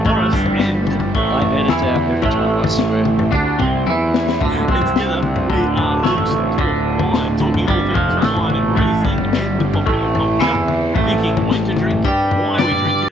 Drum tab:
SD |----o-------o---|----o---------oo|----o-------o---|----o-------o---|
T1 |----------------|------------o---|----------------|----------------|
T2 |------o-----o-o-|---o--o---------|------o-----o-o-|---o--o-----o-o-|
FT |o--o---o--o--o--|o--o---o--o-----|o--o---o--o--o--|o--o---o--o--o--|
BD |o-o-----o-------|o-------o-o-----|o-o-----o-------|o-------o-o-----|

SD |----o-------o---|----o-------o---|
T1 |----------------|----------------|
T2 |------o-----o-o-|---o--o-----o-o-|
FT |o--o---o--o--o--|o--o---o--o--o--|
BD |o-o-----o-------|o-------o-------|